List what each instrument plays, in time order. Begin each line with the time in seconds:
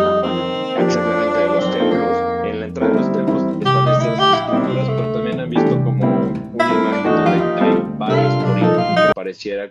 Already playing: upright bass F2, trombone G3, tenor saxophone D#4
0.23 trombone D#3, tenor saxophone C4
0.55 upright bass D#2
0.77 grand piano F3 A#3 D#4 G4, trombone F3, tenor saxophone D4
0.89 upright bass F2
1.57 upright bass F#2, trombone D#3, tenor saxophone C4
1.79 grand piano D#3 A3 D4 F4
1.91 upright bass F2, trombone D#3, tenor saxophone A#3
2.81 grand piano A3 C4 E4 A#4
2.93 upright bass D2, grand piano G3 C4 D#4 E4
3.27 upright bass E2, grand piano D#3 G3 C4 E4
3.61 upright bass C2, tenor saxophone G4
3.86 tenor saxophone D#4
3.96 upright bass D2, tenor saxophone E4
4.19 tenor saxophone G4
4.29 upright bass A#1
4.34 tenor saxophone E4
4.46 tenor saxophone D#4
4.52 grand piano D#3 G3 C4 E4
4.57 tenor saxophone D4
4.64 upright bass C2, tenor saxophone C4
4.88 tenor saxophone A3
4.98 upright bass D2
5.32 upright bass E2
5.55 grand piano E3 A3 D4 G4
5.66 upright bass C2
6.01 upright bass D2, grand piano D#3 G3 C4 E4
6.35 upright bass A2
6.60 tenor saxophone E4
6.69 upright bass G2, grand piano A3 C4 E4 A#4
6.92 tenor saxophone D4
7.03 upright bass F2, grand piano E3 A3 D4 F#4, tenor saxophone D#4
7.25 grand piano F3 A#3 D#4 G4, tenor saxophone F4
7.38 upright bass D#2, tenor saxophone D#4
7.60 grand piano G3 C4 F4 A4
7.72 upright bass D2
8.06 upright bass C2, grand piano D4 G4 A4 A#4, tenor saxophone F4
8.40 upright bass B1, tenor saxophone D4
8.61 grand piano F3 A#3 D#4 A4, tenor saxophone D#4
8.74 upright bass A#1, tenor saxophone F4
8.96 tenor saxophone D#4
9.08 upright bass C2, grand piano A3 D4 G4 A#4